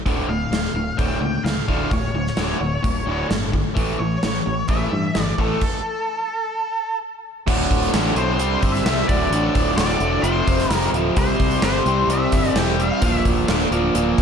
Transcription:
0.06 fingered electric bass D1, distorted electric guitar D2 A2 D3, kick, closed hi-hat
0.28 fingered electric bass D1, distorted electric guitar D2 A2, lead electric guitar F5
0.51 fingered electric bass D1, distorted electric guitar D2 A2, snare, closed hi-hat
0.65 snare
0.74 fingered electric bass D1, distorted electric guitar D2 A2
0.97 fingered electric bass D1, distorted electric guitar D2 A2 D3, lead electric guitar G5, kick, closed hi-hat
1.21 fingered electric bass C#2, distorted electric guitar D2 A2
1.44 fingered electric bass C#2, distorted electric guitar D2 A2, lead electric guitar F5, snare, closed hi-hat
1.68 fingered electric bass D1, distorted electric guitar D2 A2 D3, kick
1.91 fingered electric bass D1, distorted electric guitar D2 A2, lead electric guitar C#5, kick, closed hi-hat
2.14 fingered electric bass D1, distorted electric guitar D2 A2
2.27 snare
2.37 fingered electric bass D1, distorted electric guitar D2 A2 D3, snare, closed hi-hat
2.60 fingered electric bass D1, distorted electric guitar D2 A2
2.82 fingered electric bass D1, distorted electric guitar D2 A2, kick, closed hi-hat
3.06 fingered electric bass D1, distorted electric guitar D2 A2 D3
3.29 fingered electric bass G1, distorted electric guitar D2 A2, snare, closed hi-hat
3.52 distorted electric guitar D2 A2, kick
3.74 fingered electric bass A1, distorted electric guitar A2 E3 A3, kick, closed hi-hat
3.99 fingered electric bass A1, distorted electric guitar A2 E3, lead electric guitar C#5
4.23 fingered electric bass A1, distorted electric guitar A2 E3, snare, closed hi-hat
4.34 snare
4.46 fingered electric bass A1, distorted electric guitar A2 E3
4.68 fingered electric bass A1, distorted electric guitar A2 E3 A3, lead electric guitar E5, kick, closed hi-hat
4.91 fingered electric bass G2, distorted electric guitar A2 E3
5.15 fingered electric bass G1, distorted electric guitar A2 E3, snare, closed hi-hat
5.22 lead electric guitar D5
5.38 fingered electric bass A1, distorted electric guitar A2 E3 A3, lead electric guitar A4, kick
5.61 kick, crash
7.46 fingered electric bass D1, distorted electric guitar D2 A2 D3, string machine D4 F4 A4, kick, crash
7.71 fingered electric bass D1, kick, closed hi-hat
7.83 closed hi-hat
7.93 fingered electric bass A1, distorted electric guitar D2 A2 D3, snare, closed hi-hat
8.15 fingered electric bass B1, distorted electric guitar D2 A2 D3, lead electric guitar C5, closed hi-hat
8.38 fingered electric bass C2, distorted electric guitar C3 G3 C4, string machine C4 E4 G4, closed hi-hat
8.62 fingered electric bass G1, kick, closed hi-hat
8.72 lead electric guitar E5, snare, closed hi-hat
8.84 fingered electric bass C2, distorted electric guitar C3 G3 C4, snare, closed hi-hat
9.08 fingered electric bass D1, distorted electric guitar D2 A2 D3, string machine D4 F4 A4, lead electric guitar D5, kick, closed hi-hat
9.31 fingered electric bass A1, distorted electric guitar D2 A2 D3, closed hi-hat
9.55 fingered electric bass D1, kick, closed hi-hat
9.77 fingered electric bass D1, distorted electric guitar D2 A2 D3, lead electric guitar D5, snare, closed hi-hat
9.90 closed hi-hat
10.00 fingered electric bass E1, distorted electric guitar D2 A2 D3, closed hi-hat
10.22 fingered electric bass F1, distorted electric guitar F2 C3 F3, string machine F4 G4 A4, lead electric guitar C5, closed hi-hat
10.47 fingered electric bass F1, kick, closed hi-hat
10.60 snare, closed hi-hat
10.70 fingered electric bass F1, distorted electric guitar F2 C3 F3, lead electric guitar A#4, snare, closed hi-hat
10.82 closed hi-hat
10.92 fingered electric bass D1, distorted electric guitar F2 C3 F3, closed hi-hat
11.16 fingered electric bass C2, distorted electric guitar C3 G3 C4, string machine E4 G4 C5, lead electric guitar C5, kick, closed hi-hat
11.40 fingered electric bass C2, kick, closed hi-hat
11.51 closed hi-hat
11.62 fingered electric bass G1, distorted electric guitar C3 G3 C4, lead electric guitar C5, snare, closed hi-hat
11.86 fingered electric bass C2, distorted electric guitar C3 G3 C4, closed hi-hat
12.08 fingered electric bass C2, distorted electric guitar C3 G3 C4, closed hi-hat
12.12 lead electric guitar E5
12.32 fingered electric bass G1, kick, snare, closed hi-hat
12.45 closed hi-hat
12.55 fingered electric bass E1, distorted electric guitar C3 G3 C4, lead electric guitar G5, snare, closed hi-hat
12.79 distorted electric guitar C3 G3 C4, lead electric guitar F5, closed hi-hat
13.02 fingered electric bass D1, distorted electric guitar A#2 F3 A#3, string machine D4 A#4 C5, kick, closed hi-hat
13.25 fingered electric bass D1, kick, closed hi-hat
13.48 fingered electric bass D1, distorted electric guitar A#2 F3 A#3, snare, closed hi-hat
13.60 closed hi-hat
13.71 fingered electric bass D1, distorted electric guitar A#2 F3 A#3, closed hi-hat
13.94 fingered electric bass D1, distorted electric guitar A#2 F3 A#3, closed hi-hat
14.18 fingered electric bass D1, kick, closed hi-hat

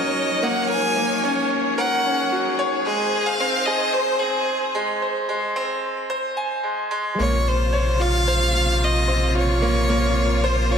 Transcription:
Already playing: string section F#3 D#4 A#4 C#5, grand piano A#3 C#4 F#4 A#4, violin D#5
0.43 grand piano A#3, violin F#5
0.69 string section G#4, grand piano A#4, violin G#5
0.96 grand piano A#3
1.24 grand piano C#4
1.78 grand piano A#4, violin F#5
2.05 grand piano C#4
2.32 grand piano F#4
2.59 grand piano C#5
2.86 string section D#3 C4 C5, grand piano G#3, violin G#4
3.26 violin F5
3.40 grand piano C4
3.66 grand piano G#4, violin D#5
3.93 violin C5, grand piano C5
4.19 grand piano C4, violin G#4
4.75 grand piano G#3
5.02 grand piano C5
5.29 grand piano G#3
5.56 grand piano C4
6.10 grand piano C5
6.37 grand piano G#5
6.63 grand piano G#3
6.91 grand piano G#3
7.18 sub bass A#1, string section C3 C#3 A#3 F4, grand piano A#3, violin C#5
7.48 violin C5
7.73 grand piano C#5
8.00 grand piano F4, violin F5
8.28 grand piano C5
8.54 grand piano F4
8.84 violin D#5
9.08 grand piano C4
9.35 grand piano F4, violin C#5
9.62 grand piano A#3
9.89 grand piano A#3
10.44 grand piano C5, violin C5
10.71 grand piano F4, violin C#5

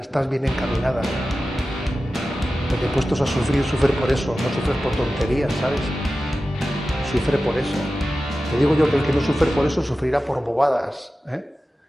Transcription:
0.47 picked electric bass B0, distorted electric guitar B1 F#2 B2, string section D3 B3 F#4 D5, kick, crash
0.75 picked electric bass B0, distorted electric guitar B1 F#2, kick
1.03 picked electric bass C1, distorted electric guitar C2 G2 C3, snare, crash
1.31 picked electric bass B0, distorted electric guitar B1 F#2 B2, kick
1.59 picked electric bass G1, distorted electric guitar G2 D3 G3, kick, crash
1.87 picked electric bass B0, distorted electric guitar B1 F#2, kick
2.14 picked electric bass B0, distorted electric guitar B1 F#2 B2, snare, crash
2.42 picked electric bass E1, distorted electric guitar E2 B2 E3, kick
2.70 picked electric bass B0, distorted electric guitar B1 F#2 B2, string section E5, kick, crash
2.98 picked electric bass B0, distorted electric guitar B1 F#2, kick
3.26 picked electric bass D1, distorted electric guitar D2 A2 D3, snare, crash
3.54 picked electric bass F1, distorted electric guitar F2 C3 F3, kick
3.82 picked electric bass C1, distorted electric guitar C2 G2 C3, kick, crash
4.10 picked electric bass B0, distorted electric guitar B1 F#2, kick
4.37 picked electric bass B0, distorted electric guitar B1 F#2 B2, snare, crash
4.65 picked electric bass C1, distorted electric guitar C2 G2 C3, kick
4.93 picked electric bass G1, distorted electric guitar G2 D3 G3, string section G3 G4 D5, kick, crash
5.21 picked electric bass G1, distorted electric guitar G2 D3, kick
5.48 picked electric bass G1, distorted electric guitar G2 D3 G3, snare, crash
5.77 picked electric bass G1, distorted electric guitar G2 D3 G3, kick
6.05 picked electric bass D2, distorted electric guitar D3 A3 D4, kick, crash
6.33 picked electric bass G1, distorted electric guitar G2 D3, kick
6.61 picked electric bass G1, distorted electric guitar G2 D3 G3, snare, crash
6.88 picked electric bass C2, distorted electric guitar C3 G3 C4, kick
7.16 picked electric bass G1, distorted electric guitar G2 D3 G3, kick, crash
7.73 snare, crash
8.00 picked electric bass D2, distorted electric guitar D3 A3 D4, string section A3 A4 D5, kick
8.30 snare
8.44 snare
8.71 high tom
8.85 picked electric bass D2, distorted electric guitar D3 A3 D4, mid tom
9.13 floor tom
9.26 floor tom
9.40 picked electric bass B0, distorted electric guitar B1 F#2 B2, string section D3 B3 F#4 D5, kick, china

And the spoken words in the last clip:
estás bien encaminada. Porque puestos a sufrir, sufre por eso, no sufres por tonterías, ¿sabes? Sufre por eso. Te digo yo que el que no sufre por eso sufrirá por bobadas, ¿eh?